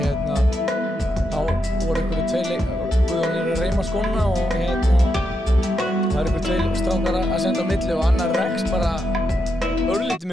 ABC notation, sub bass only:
X:1
M:4/4
L:1/8
Q:1/4=94
K:Em
V:1 name="Sub bass" clef=bass
E,,, B,,, z E,,,4 z | E,,, B,,, z E,,,4 B,,, | E,,, B,,, z E,,,4 z | E,,, B,,, z E,,,4 z |]